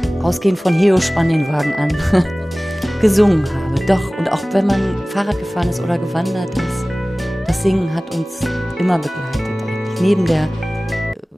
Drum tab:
HH |x-xx-xx-xx-x|x-xx-xx-xx-x|x-xx-xx-xx-x|
SD |---o-----o--|---o-----o-o|---o-----o-o|
BD |o-----o-----|o----oo-----|o-----o-----|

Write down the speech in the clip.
ausgehend von Heo spann den Wagen an, gesungen habe. Doch, und auch wenn man Fahrrad gefahren ist oder gewandert ist, das Singen hat uns immer begleitet eigentlich. Neben der äh,